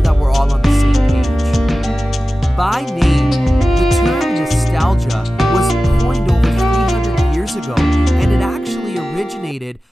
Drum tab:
SH |x-xxxxxxxxxxxxxx|x-xxxxxxxxxxxxxx|x-xxxxxxxx-xxxxx|xxxxxxxx--------|
SD |----o------o----|----o------o----|----o------o----|----o-----------|
BD |o------o--o-----|o------oo-o-----|o------o--o-----|o------o--------|